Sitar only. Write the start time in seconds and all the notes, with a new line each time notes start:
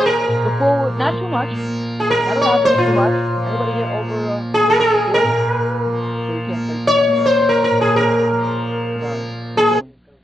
0.06 A#4
2.00 G#4
2.11 A#4
2.42 C#5
2.65 C5
2.78 F4
4.54 G#4
4.70 A#4
4.80 G#4
5.14 A#4
6.87 C#5
7.26 C5
7.49 A#4
7.64 A#4
7.81 G#4
7.96 A#4
9.57 G#4